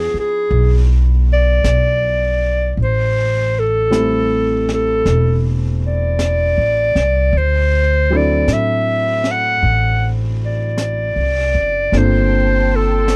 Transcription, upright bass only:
0.00 0.10 E2 medium
0.14 muted upright bass stroke soft
0.51 1.60 B1 medium
1.64 2.74 B1 medium
2.77 5.01 A1 medium
5.05 6.53 E1 medium
6.58 6.93 A1 soft
6.95 7.31 C2 medium
7.33 8.43 D2 medium
8.47 9.58 A2 medium
9.63 11.12 A1 medium
11.16 11.52 C2 soft
11.54 11.90 F#1 medium
11.92 13.16 G1 medium

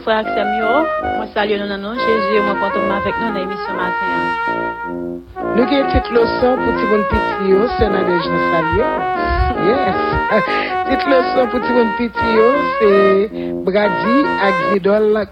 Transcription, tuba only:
0.23 0.44 G#1 medium
0.62 0.83 D#2 medium
1.00 1.22 G#1 loud
1.40 1.70 D#2 medium
1.97 2.18 A#1 medium
2.36 2.57 F2 medium
2.74 2.95 A#1 loud
3.14 3.44 F2 medium
3.68 3.89 A#1 medium
4.07 4.28 F2 medium
4.46 4.67 A#1 loud
4.85 5.15 F2 medium
5.40 5.61 A#1 loud
5.79 5.90 F2 medium
6.17 6.38 A#1 loud
6.56 6.86 F2 medium
7.10 7.31 A#1 loud
7.49 7.59 F2 loud
7.86 8.07 A#1 loud
8.24 8.54 F2 loud
8.78 8.99 G#1 loud
9.16 9.27 D#2 loud
9.54 9.75 G#1 loud
9.91 10.22 D#2 loud
10.46 10.67 G#1 loud
10.85 10.96 D#2 medium
11.22 11.43 G#1 medium
11.60 11.91 D#2 medium
12.17 12.37 A#1 loud
12.54 12.64 F2 loud
12.92 13.13 A#1 loud
13.31 13.60 F2 medium
13.84 14.05 A#1 medium
14.22 14.33 F2 loud
14.59 14.74 A#1 loud

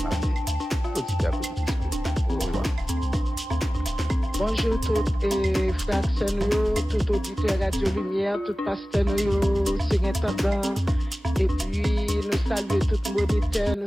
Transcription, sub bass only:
0.12 0.21 D2 medium
0.47 0.58 D2 medium
1.08 1.28 F2 medium
1.57 1.66 D2 loud
1.81 1.90 D2 medium
1.92 2.03 D1 medium
2.05 2.14 D2 medium
2.41 2.55 D1 medium
2.54 2.63 C2 medium
2.78 2.87 D1 loud
2.89 3.00 D2 medium
3.02 3.22 C2 medium
3.50 3.60 D2 loud
3.75 3.84 D2 medium
3.86 3.97 D1 medium
3.99 4.08 D2 medium
4.34 4.49 D1 medium
4.47 4.56 C2 medium
4.71 4.81 D1 medium
4.83 4.93 D2 medium
4.96 5.15 C2 medium
5.44 5.53 D2 loud
5.68 5.77 D2 medium
5.79 5.90 D1 medium
5.92 6.02 D2 medium
6.28 6.42 D1 medium
6.41 6.50 C2 medium
6.65 6.74 D1 loud
6.76 6.87 D2 medium
6.89 7.09 C2 medium
7.37 7.47 D2 loud
7.62 7.71 D2 medium
7.73 7.84 D1 medium
7.86 7.95 D2 medium
9.31 9.40 D2 loud
9.55 9.64 D2 medium
9.66 9.77 D1 medium
9.79 9.89 D2 medium
10.15 10.26 D2 medium
10.76 10.96 F2 medium
11.25 11.34 D2 loud
11.49 11.58 D2 medium
11.60 11.71 D1 medium
11.73 11.82 D2 medium
12.08 12.19 D2 medium
12.70 12.89 F2 medium
13.18 13.27 D2 loud
13.42 13.52 D2 medium
13.53 13.64 D1 medium
13.66 13.74 D2 medium

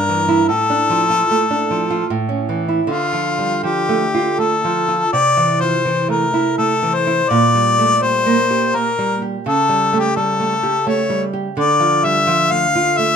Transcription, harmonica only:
0.00 0.48 A#4 medium
0.49 2.06 A4 medium
2.87 3.59 F4 medium
3.63 4.41 G4 medium
4.39 5.12 A4 medium
5.13 5.63 D5 medium
5.61 6.10 C5 medium
6.10 6.57 A#4 medium
6.58 6.96 A4 medium
6.95 7.31 C5 medium
7.30 8.04 D5 medium
8.03 8.77 C5 medium
8.76 9.22 A#4 medium
9.47 10.01 A4 medium
9.99 10.16 G4 medium
10.16 10.89 A4 medium
10.88 11.23 C#5 medium
11.58 12.06 D5 medium
12.05 12.53 E5 medium
12.51 12.99 F5 medium
12.97 13.15 E5 medium

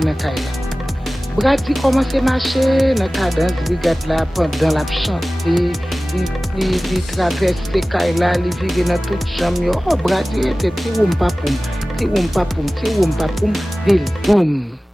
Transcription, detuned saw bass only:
0.00 0.35 E2 medium
0.37 0.70 B1 loud
1.41 1.57 E1 loud
1.58 2.09 D2 loud
2.10 2.26 G1 loud
2.28 3.13 E2 loud
3.14 3.65 B1 loud
3.66 4.17 E1 loud
4.18 4.34 E1 loud
4.36 4.86 D2 loud
4.88 5.04 G1 loud
5.05 5.90 E2 loud
6.96 7.12 E1 medium
7.13 7.64 D2 loud
7.65 7.81 G1 loud
7.82 8.68 E2 loud
8.69 9.20 B1 loud
9.21 9.72 E1 loud
9.73 9.89 E1 loud
9.90 10.41 D2 loud
10.42 10.58 G1 loud
10.60 11.45 E2 loud
11.47 11.80 B1 loud
12.51 12.67 E1 loud
12.68 13.19 D2 loud
13.20 13.36 G1 loud
13.37 14.23 E2 loud
14.24 14.33 B1 loud

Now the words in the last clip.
nan kay la. Brady komanse mache nan kadans brigade la pandan la chante. Li, li, li travesse kay la, li vire nan tout cham yo. Oh, Brady rete ti woum papoum, ti woum papoum, ti woum papoum. Dil doum.